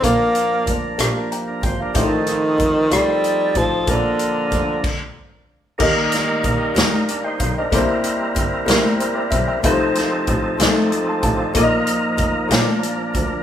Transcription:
<<
  \new Staff \with { instrumentName = "Upright piano" } { \time 6/8 \key ees \major \tempo 4. = 63 << { r2 <g'' bes''>8 g''16 <d'' f''>16~ | <d'' f''>16 r2 r8. | r2. | r2 r16 <ees'' g''>16 <d'' f''>16 <c'' ees''>16~ |
<c'' ees''>16 r4. r16 c''16 <bes' d''>16 <c'' e''>16 <e'' g''>16~ | <e'' g''>16 r2 <a'' c'''>16 <f'' a''>16 <d'' f''>16~ | <d'' f''>16 r2 r8. | } \\ { <bes d' f' d''>4~ <bes d' f' d''>16 r16 <bes d' f' g'>4~ <bes d' f' g'>16 r16 | <a ees' f' c''>4~ <a ees' f' c''>16 r16 <a ees' f' d''>4~ <a ees' f' d''>16 r16 | <bes d' f' c'' d''>4~ <bes d' f' c'' d''>16 r4. r16 | <bes ees' g' ees''>4~ <bes ees' g' ees''>16 r4. r16 |
<bes e' g' c''>4~ <bes e' g' c''>16 r16 <bes e' g' bes'>4~ <bes e' g' bes'>16 r16 | <a ees' f' ces'' c''>4~ <a ees' f' ces'' c''>16 r16 <aes a ees' f' d''>4~ <aes a ees' f' d''>16 r16 | <bes ees' f' d'' ees''>4~ <bes ees' f' d'' ees''>16 r16 <bes d' f' des'' d''>4~ <bes d' f' des'' d''>16 r16 | } >> }
  \new Staff \with { instrumentName = "Upright piano" } { \clef bass \time 6/8 \key ees \major bes,4. r4. | a,4. r4. | bes,4. r4. | ees4. r4. |
c4. r4. | c4. r4. | bes,4. bes,4. | }
  \new Staff \with { instrumentName = "Tonewheel organ" } { \time 6/8 \key ees \major << { r2 r16 <d' bes'>16 c''16 <d' bes'>16~ | <d' bes'>16 r2 r8. | r2. | r2 <d' bes'>16 <ees' c''>8 <d' bes'>16~ |
<d' bes'>16 r2 r8. | r2. | r2. | } \\ { <f bes des' d' bes'>2. | <f c' ees' g' a'>2. | <f bes d' bes'>4. r4. | <g bes ees' bes'>2. |
<g c' e' bes'>2. | <f c' ees' a'>2. | <f bes ees' aes' bes'>4. <f bes c' d' bes'>4. | } >> }
  \new Staff \with { instrumentName = "Tenor saxophone" } { \clef bass \time 6/8 \key ees \major bes4 r2 | ees4. g4 f8 | d2 r4 | r2. |
r2. | r2. | r2. | }
  \new Staff \with { instrumentName = "Double bass" } { \clef bass \time 6/8 \key ees \major bes,,4 f,,8 bes,,4 aes,,8 | a,,4 f,,8 c,4 a,,8 | bes,,4 f,,8 r4. | ees,4 bes,,8 ees,4 ces,8 |
c,4 g,,8 c,4 ces,8 | c,4 a,,8 c,4 a,,8 | bes,,4 f,,8 bes,,4 d,8 | }
  \new DrumStaff \with { instrumentName = "Drums" } \drummode { \time 6/8 <hh bd>8 hh8 <hh bd>8 <hh ss>8 hh8 <hh bd>8 | <hh bd>8 <hh ss>8 <hh bd>8 <hh ss>8 hh8 <hh bd>8 | <hh bd>8 hh8 <hh bd ss>8 <cymc bd>4. | <cymc bd>8 <hh sn>8 <hh bd>8 <hh sn>8 hh8 <hh bd>8 |
<hh bd>8 hh8 <hh bd>8 <hh sn>8 hh8 <hh bd>8 | <hh bd>8 <hh sn>8 <hh bd>8 <hh sn>8 hh8 <hh bd>8 | <hh bd>8 hh8 <hh bd>8 <hh sn>8 hh8 <hh bd>8 | }
>>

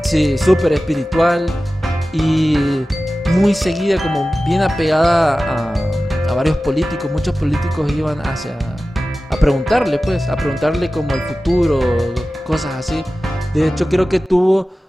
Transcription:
<<
  \new Staff \with { instrumentName = "Vibraphone" } { \time 4/4 \key g \mixolydian \tempo 4 = 84 c''2 r2 | c''8 d''8 e''8 g''8 g''8 e''8 d''4 | c''2 r2 | r4 c''8 d''8 e''4. d''8 |
c''2 r2 | }
  \new Staff \with { instrumentName = "Clean electric guitar" } { \time 4/4 \key g \mixolydian r8 <g c' f'>16 r8. <g c' f'>16 r8. <g c' f'>16 r8. <g c' f'>16 r16 | r8 <g c' e'>16 r8. <g c' e'>16 r8. <g c' e'>16 r8. <g c' e'>16 r16 | r8 <g c' f'>16 r8. <g c' f'>16 r8. <g c' f'>16 r8. <g c' f'>16 r16 | r8 <g c' e'>16 r8. <g c' e'>16 r8. <g c' e'>16 r8. <g c' e'>16 r16 |
r8 <g c' f'>16 r8. <g c' f'>16 r8. <g c' f'>16 r4 r16 | }
  \new Staff \with { instrumentName = "Horn section" } { \time 4/4 \key g \mixolydian r2 <d c' f'>16 r16 <d c' f'>16 r16 <d c' f'>8. r16 | r1 | r1 | r1 |
r2 <d c' f'>16 r16 <d c' f'>16 r16 <d c' f'>8. r16 | }
  \new Staff \with { instrumentName = "Fingered electric bass" } { \clef bass \time 4/4 \key g \mixolydian g,,8 f,,16 r4 r16 g,,8 f,,16 r16 a,,8 r8 | a,,8 c,16 r4 r16 b,,8 a,,16 r16 a,,4 | g,,8 f,,16 r4 r16 g,,8 f,,16 r16 a,,8 r8 | a,,8 c,16 r4 r16 b,,8 a,,16 r16 a,,4 |
g,,8 f,,16 r4. a,,16 g,,8 d,8 gis,,8 | }
  \new DrumStaff \with { instrumentName = "Drums" } \drummode { \time 4/4 <hh bd>16 hh16 <hh bd>16 hh16 <hh bd ss>16 hh16 <hh bd>16 hh16 <hh bd>16 hh16 <hh bd>16 hh16 <hh bd ss>16 hh16 <hho bd>16 hh16 | <hh bd>16 hh16 <hh bd ss>16 hh16 <hh bd ss>16 hh16 <hh bd>16 hh16 <hh bd>16 hh16 <hh bd>16 hh16 <hh bd ss>16 hh16 <hh bd>16 hh16 | <hh bd>16 hh16 <hh bd>16 hh16 <hh bd ss>16 hh16 <hh bd>16 hh16 <hh bd>16 hh16 <hh bd>16 hh16 <hh bd ss>16 hh16 <hh bd>16 hh16 | <hh bd>16 hh16 <hh bd ss>16 hh16 <hh bd ss>16 hh16 <hh bd>16 hh16 <hh bd>16 hh16 <hh bd>16 hh16 <hh bd ss>16 hh16 <hh bd>16 hh16 |
<hh bd>16 hh16 <hh bd ss>16 hh16 <hh bd ss>16 hh16 <hh bd>16 hh16 <hh bd>16 hh16 <hh bd>16 hh16 r4 | }
>>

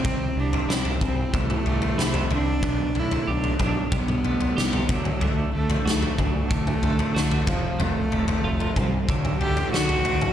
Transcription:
<<
  \new Staff \with { instrumentName = "Cello" } { \time 4/4 \key d \mixolydian \tempo 4 = 93 c'8 d'8 c'8 c'8 a4. d'8~ | d'8 e'8 d'8 d'8 b4. fis8 | a8 a8 a8 a2 f8 | a8. a8. g8 fis8 g'8 fis'4 | }
  \new Staff \with { instrumentName = "Clean electric guitar" } { \time 4/4 \key d \mixolydian c8 g8 e'8 c'8 e8 g8 e'8 c'8 | b,8 a8 g'8 d'8 g8 a8 g'8 d8 | d8 a8 fis'8 d'8 d8 a8 fis'8 f,8 | f,8 a8 f'8 c'8 d8 a8 fis'8 d'8 | }
  \new Staff \with { instrumentName = "Fingered electric bass" } { \clef bass \time 4/4 \key d \mixolydian c,8 c,8 c,8 c,8 c,8 c,8 c8 c,8 | b,,8 b,,8 b,,8 b,,8 b,,8 b,,8 c,8 d,8 | d,8 d,8 d,8 d,8 d,8 d,8 d8 f,,8 | f,,8 f,,8 f,,8 c,8 d,8 d,8 d8 d,8 | }
  \new DrumStaff \with { instrumentName = "Drums" } \drummode { \time 4/4 <bd tomfh>8. tomfh16 sn16 tomfh16 <bd toml>8 <bd tomfh>16 toml16 tomfh16 tomfh16 sn16 tomfh16 tomfh8 | <bd tomfh>8 tomfh16 tomfh16 r16 tomfh16 <bd toml>8 <bd tomfh>16 toml16 tomfh16 tomfh16 sn16 tomfh16 <bd tomfh>16 toml16 | tomfh8. tomfh16 sn16 tomfh16 <bd toml>8 <bd tomfh>16 toml16 tomfh16 tomfh16 sn16 tomfh16 <bd tomfh>8 | tomfh8 tomfh16 tomfh16 r16 tomfh16 <bd toml>8 <bd tomfh>16 toml16 tomfh16 tomfh16 sn16 tomfh16 tomfh16 toml16 | }
>>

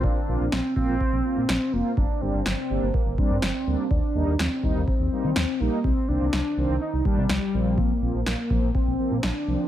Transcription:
<<
  \new Staff \with { instrumentName = "Soft synth lead" } { \time 4/4 \key bes \major \tempo 4 = 124 d'4 c'8 c'2 bes8 | d'8 c'4. bes8 c'4. | d'4 c'4 c'4. bes8 | c'8 d'4. ees'8 g4. |
bes4 bes4 c'4 d'4 | }
  \new Staff \with { instrumentName = "Analog polysynth" } { \time 4/4 \key bes \major <bes c' f'>8 <bes c' f'>8 r8 <bes c' f'>8 r8 <bes c' f'>8 r8 <bes c' f'>8 | r8 <g bes d'>8 r8 <g bes d'>8 r8 <g bes d'>8 r8 <g bes d'>8 | r8 <g bes ees'>8 r8 <g bes ees'>8 r8 <g bes ees'>8 r8 <g bes ees'>8 | r8 <ees bes c'>8 r8 <ees bes c'>8 r8 <ees bes d'>8 r8 <f bes c'>8~ |
<f bes c'>8 <f bes c'>8 r8 <f bes c'>8 r8 <f bes c'>8 r8 <f bes c'>8 | }
  \new Staff \with { instrumentName = "Analog synth bass" } { \clef bass \time 4/4 \key bes \major r8 bes,,16 bes,,16 bes,,16 r16 bes,,16 bes,,16 r16 bes,,16 r16 bes,16 bes,,16 r16 f,,16 r16 | g,,16 r16 g,,16 g,,16 g,,16 r16 g,,16 g,,16 r16 g,,16 r16 g,16 g,,16 r16 d,16 r16 | ees,16 r16 ees,16 ees,16 ees,16 r16 ees,16 ees,16 r16 ees,16 r16 ees16 ees,16 r16 bes,,16 r16 | c,16 r16 c,16 c,16 c,16 r16 c,16 c,16 r16 c,16 r16 c16 c,16 r16 bes,,8~ |
bes,,16 r16 bes,,16 bes,,16 bes,,16 r16 bes,,16 bes,,16 r16 bes,,16 r16 bes,16 bes,,16 r16 c,16 r16 | }
  \new DrumStaff \with { instrumentName = "Drums" } \drummode { \time 4/4 bd4 sn8 bd8 bd4 sn4 | bd4 sn4 bd8 bd8 sn4 | bd4 sn8 bd8 bd4 sn4 | bd4 sn4 r8 bd8 sn4 |
bd4 sn8 bd8 bd4 sn4 | }
>>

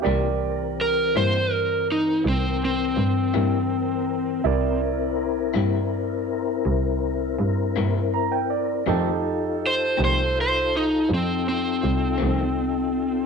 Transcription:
<<
  \new Staff \with { instrumentName = "Upright piano" } { \time 12/8 \key c \mixolydian \tempo 4. = 54 << { r1. | r1 r4 bes''16 g''16 d''8 | r1. | } \\ { <g' bes' d''>1. | <e' bes' d''>1. | <ees' g' a'>1. | } >> }
  \new Staff \with { instrumentName = "Electric slide guitar" } { \time 12/8 \key c \mixolydian r4 bes'8 c''8 bes'8 ees'8 c'8 c'2~ c'8~ | c'8 r1 r4. | r4 c''8 c''8 c''8 ees'8 c'8 c'2~ c'8 | }
  \new Staff \with { instrumentName = "Tonewheel organ" } { \time 12/8 \key c \mixolydian <e c' bes'>1. | <c' e' bes'>1. | <ees' f' a'>1. | }
  \new Staff \with { instrumentName = "Clean electric guitar" } { \clef bass \time 12/8 \key c \mixolydian <c g bes e'>8 r4 <c g bes e'>8 r2 r8 <c g bes e'>8 r4 | r4. <c g bes e'>8 r2 r8 <c g bes e'>8 r4 | <f, ees a c'>8 r4 <f, ees a c'>8 r2 r8 <f, ees a c'>8 r4 | }
  \new Staff \with { instrumentName = "Double bass" } { \clef bass \time 12/8 \key c \mixolydian c,4. g,4. c,4 g,8 g,4. | c,4. g,4. c,4 g,8 g,4. | f,4. c,4. f,4 c,8 c,4. | }
>>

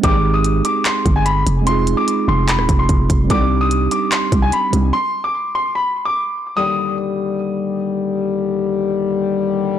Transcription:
<<
  \new Staff \with { instrumentName = "Grand piano" } { \time 4/4 \key ees \major \tempo 4 = 147 d'''8. ees'''8. d'''8 c'''8. aes''16 b''8 r8 | c'''8. d'''8. c'''8 b''8. c'''4~ c'''16 | d'''8. ees'''8. d'''8 c'''8. aes''16 b''8 r8 | c'''8. d'''8. c'''8 b''8. d'''4~ d'''16 |
ees'''2. r4 | r1 | }
  \new Staff \with { instrumentName = "Tine electric piano" } { \time 4/4 \key ees \major <aes c' ees' g' aes'>1 | <aes c' ees' f' aes'>1 | <g c' d' ees' g'>2.~ <g c' d' ees' g'>8 <g c' d' ees' g'>8 | r1 |
r1 | r1 | }
  \new Staff \with { instrumentName = "Brass ensemble" } { \clef bass \time 4/4 \key ees \major <ees, c g>8 r2. r8 | r1 | <ees, d g>8 r2. r8 | r1 |
<ees, d g>1~ | <ees, d g>1 | }
  \new Staff \with { instrumentName = "808-style bass" } { \clef bass \time 4/4 \key ees \major aes,,4. r4 g,,4 f,,8~ | f,,8. r8. f,,8. ees,,16 f,,8 f,,8 f,,8 | c,4. r4 c,8 r8 c,8 | r1 |
r1 | r1 | }
  \new DrumStaff \with { instrumentName = "Drums" } \drummode { \time 4/4 <hh bd>4 hh8 hh8 <hc hh>8 <hh bd>8 hh8 hh8 | hh8 hh8 hh4 <hc hh>16 ss16 <hh bd>8 <hh bd>8 <hh bd>8 | <hh bd>4 hh8 hh8 <hc hh>8 <hh bd>8 hh8 hh8 | r4 r4 r4 r4 |
r4 r4 r4 r4 | r4 r4 r4 r4 | }
>>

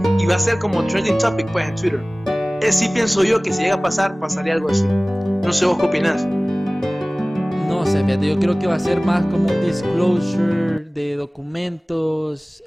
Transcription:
\new Staff \with { instrumentName = "Nylon-string guitar" } { \time 6/8 \key d \major \tempo 4. = 58 << { <ees' bes'>4 <ees' c''>8 <e' cis''>4. | <fis' d''>4. <fis' a'>4. | \key g \major <g' b'>4 <c'' e''>8 <b' d''>4. | <a' c''>4. <d' g'>4. |
<e' g'>4 <a' c''>8 <g' b'>4. | } \\ { g,8 ees8 <ees bes>8 a,8 e8 <e a>8 | d8 fis8 a8 fis8 a8 fis8 | g,16 g16 b16 g16 d16 b16 d16 g16 b16 g16 d16 b16 | d16 fis'16 a16 fis16 fis'16 a16 g,16 g16 b16 g16 d16 b16 |
e,16 g16 d'16 g16 b,16 d'16 b,16 g16 d'16 g16 b,16 d'16 | } >> }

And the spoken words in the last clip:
y va a ser como trending topic pues en Twitter. Eh, sí pienso yo que si llega a pasar, pasaría algo así. No sé vos qué opinás. No sé, fíjate, yo creo que va a ser más como un disclosure de documentos,